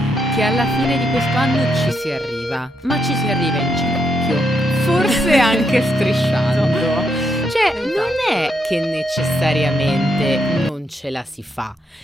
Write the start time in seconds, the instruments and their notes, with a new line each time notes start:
Already playing: distorted electric guitar C#2 G#2 C#3
0.13 distorted electric guitar C2 G2 C3
0.17 lead electric guitar G5
0.85 lead electric guitar F5
1.16 distorted electric guitar D#2 A#2 D#3
1.55 lead electric guitar D#5
1.89 lead electric guitar A#4
2.90 distorted electric guitar F2 C3 F3, lead electric guitar G5
3.60 lead electric guitar F5
3.96 lead electric guitar F5
4.29 distorted electric guitar C2 G2 C3, lead electric guitar C5
4.98 distorted electric guitar C#2 G#2 C#3, lead electric guitar C#5
5.68 distorted electric guitar C2 G2 C3, lead electric guitar D#5
6.03 lead electric guitar D#5
6.73 distorted electric guitar D#2 A#2 D#3
7.08 lead electric guitar C5
7.44 lead electric guitar A#4
7.78 lead electric guitar C5
8.32 lead electric guitar A#4
8.49 lead electric guitar D#5
8.84 lead electric guitar D#5
9.17 distorted electric guitar F2 C3 F3
9.88 distorted electric guitar G2 D3 G3, lead electric guitar F5
10.23 distorted electric guitar C2 G2 C3, lead electric guitar D#5
10.57 distorted electric guitar C#2 G#2 C#3, lead electric guitar C#5